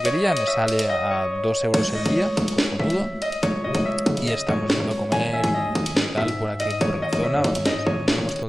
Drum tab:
CC |------------------------------------------------|x-----------------------------------------------|------------------------------------------------|------------------------------------------------|
HH |x--------x--------x--x--------------------------|x--------x--------x--x-----------x--------x--x--|x--------x--------x--x--x-----------------o-----|x--------x--------x--x-----------x--------x--x--|
SD |------------------------------------------------|------------------------o-----------------------|------------------------------------o-----------|------------------------o-----------------------|
BD |------------------------------------------------|o--------o--------o-----------o-----------------|o--------o--------o-----------o--------o--------|o--------o--------o-----------o-----------------|

CC |------------------------------------------------|
HH |x--------x--------x--x--x-----------------x-x---|
SD |------------------------o-----------o-----------|
BD |o--------o--------o-----------o--------o--------|